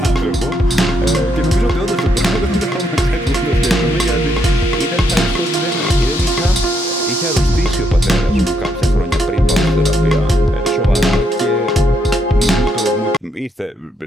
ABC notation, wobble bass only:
X:1
M:4/4
L:1/8
Q:"Swing 16ths" 1/4=164
K:Fm
V:1 name="Wobble bass" clef=bass
F,,, z2 E,,,2 A,,,3 | F,,, z2 E,,,2 C,, z2 | F,,, z2 E,,, A,,,4 | F,,, z2 E,,,2 z3 |
F,,, z2 E,,, z4 | F,,, z2 E,,,2 C,, z2 | F,,, z2 E,,, A,,,4 | F,,, z2 E,,,2 z3 |
F,,, z2 E,,,2 z3 |]